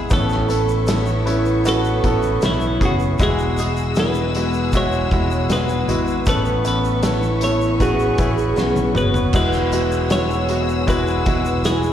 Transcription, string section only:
0, 0, Header, 1, 2, 480
1, 0, Start_track
1, 0, Key_signature, 3, "major"
1, 0, Tempo, 769231
1, 71, Time_signature, 4, 2, 24, 8
1, 7438, End_track
2, 0, Start_track
2, 0, Title_t, "String section"
2, 0, Program_c, 0, 48
2, 64, Note_on_c, 0, 85, 78
2, 66, Note_on_c, 0, 76, 62
2, 67, Note_on_c, 0, 71, 71
2, 1968, Note_off_c, 0, 85, 0
2, 1969, Note_off_c, 0, 76, 0
2, 1970, Note_off_c, 0, 71, 0
2, 1992, Note_on_c, 0, 88, 84
2, 1993, Note_on_c, 0, 78, 71
2, 1997, Note_on_c, 0, 68, 77
2, 3892, Note_off_c, 0, 88, 0
2, 3893, Note_off_c, 0, 78, 0
2, 3895, Note_off_c, 0, 68, 0
2, 3910, Note_on_c, 0, 76, 68
2, 3912, Note_on_c, 0, 85, 80
2, 3917, Note_on_c, 0, 71, 72
2, 5812, Note_off_c, 0, 76, 0
2, 5813, Note_off_c, 0, 85, 0
2, 5815, Note_off_c, 0, 71, 0
2, 5829, Note_on_c, 0, 78, 66
2, 5830, Note_on_c, 0, 68, 75
2, 5830, Note_on_c, 0, 88, 84
2, 7438, Note_off_c, 0, 68, 0
2, 7438, Note_off_c, 0, 78, 0
2, 7438, Note_off_c, 0, 88, 0
2, 7438, End_track
0, 0, End_of_file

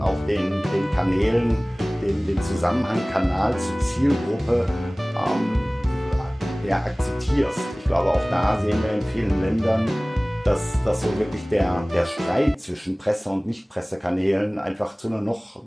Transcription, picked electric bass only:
0, 0, Header, 1, 3, 480
1, 0, Start_track
1, 0, Tempo, 576923
1, 52, Time_signature, 4, 2, 24, 8
1, 10437, End_track
2, 0, Start_track
2, 0, Title_t, "Picked electric bass"
2, 0, Program_c, 0, 34
2, 50, Note_on_c, 0, 38, 100
2, 237, Note_off_c, 0, 38, 0
2, 292, Note_on_c, 0, 42, 94
2, 479, Note_off_c, 0, 42, 0
2, 537, Note_on_c, 0, 50, 102
2, 773, Note_on_c, 0, 33, 92
2, 786, Note_off_c, 0, 50, 0
2, 960, Note_off_c, 0, 33, 0
2, 1019, Note_on_c, 0, 33, 98
2, 1204, Note_off_c, 0, 33, 0
2, 1255, Note_on_c, 0, 35, 88
2, 1442, Note_off_c, 0, 35, 0
2, 1498, Note_on_c, 0, 33, 99
2, 1683, Note_off_c, 0, 33, 0
2, 1737, Note_on_c, 0, 39, 85
2, 1923, Note_off_c, 0, 39, 0
2, 1975, Note_on_c, 0, 40, 99
2, 2348, Note_off_c, 0, 40, 0
2, 2695, Note_on_c, 0, 38, 90
2, 2935, Note_off_c, 0, 38, 0
2, 2935, Note_on_c, 0, 40, 98
2, 3215, Note_off_c, 0, 40, 0
2, 3296, Note_on_c, 0, 40, 87
2, 3483, Note_off_c, 0, 40, 0
2, 3658, Note_on_c, 0, 38, 97
2, 3751, Note_off_c, 0, 38, 0
2, 3776, Note_on_c, 0, 41, 93
2, 3870, Note_off_c, 0, 41, 0
2, 3897, Note_on_c, 0, 42, 108
2, 4083, Note_off_c, 0, 42, 0
2, 4136, Note_on_c, 0, 45, 94
2, 4323, Note_off_c, 0, 45, 0
2, 4375, Note_on_c, 0, 54, 101
2, 4562, Note_off_c, 0, 54, 0
2, 4618, Note_on_c, 0, 36, 87
2, 4804, Note_off_c, 0, 36, 0
2, 4860, Note_on_c, 0, 35, 90
2, 5045, Note_off_c, 0, 35, 0
2, 5099, Note_on_c, 0, 36, 91
2, 5285, Note_off_c, 0, 36, 0
2, 5334, Note_on_c, 0, 33, 96
2, 5521, Note_off_c, 0, 33, 0
2, 5574, Note_on_c, 0, 34, 93
2, 5761, Note_off_c, 0, 34, 0
2, 5818, Note_on_c, 0, 35, 108
2, 6190, Note_off_c, 0, 35, 0
2, 6538, Note_on_c, 0, 35, 93
2, 6724, Note_off_c, 0, 35, 0
2, 6902, Note_on_c, 0, 47, 90
2, 6993, Note_off_c, 0, 47, 0
2, 7018, Note_on_c, 0, 47, 84
2, 7111, Note_off_c, 0, 47, 0
2, 7139, Note_on_c, 0, 42, 94
2, 7231, Note_off_c, 0, 42, 0
2, 7258, Note_on_c, 0, 39, 93
2, 7350, Note_off_c, 0, 39, 0
2, 7496, Note_on_c, 0, 35, 89
2, 7589, Note_off_c, 0, 35, 0
2, 7619, Note_on_c, 0, 35, 91
2, 7711, Note_off_c, 0, 35, 0
2, 7736, Note_on_c, 0, 38, 100
2, 7922, Note_off_c, 0, 38, 0
2, 7978, Note_on_c, 0, 42, 98
2, 8164, Note_off_c, 0, 42, 0
2, 8216, Note_on_c, 0, 50, 108
2, 8402, Note_off_c, 0, 50, 0
2, 8458, Note_on_c, 0, 33, 87
2, 8643, Note_off_c, 0, 33, 0
2, 8701, Note_on_c, 0, 33, 93
2, 8885, Note_off_c, 0, 33, 0
2, 8939, Note_on_c, 0, 35, 96
2, 9180, Note_off_c, 0, 35, 0
2, 9180, Note_on_c, 0, 33, 83
2, 9419, Note_off_c, 0, 33, 0
2, 9419, Note_on_c, 0, 39, 93
2, 9603, Note_off_c, 0, 39, 0
2, 9656, Note_on_c, 0, 40, 103
2, 10028, Note_off_c, 0, 40, 0
2, 10380, Note_on_c, 0, 38, 84
2, 10437, Note_off_c, 0, 38, 0
2, 10437, End_track
3, 0, Start_track
3, 0, Title_t, "Muted picked electric bass strokes"
3, 2574, Note_on_c, 9, 29, 46
3, 2658, Note_off_c, 9, 29, 0
3, 6423, Note_on_c, 9, 29, 47
3, 6506, Note_off_c, 9, 29, 0
3, 10255, Note_on_c, 9, 29, 46
3, 10338, Note_off_c, 9, 29, 0
3, 10437, End_track
0, 0, End_of_file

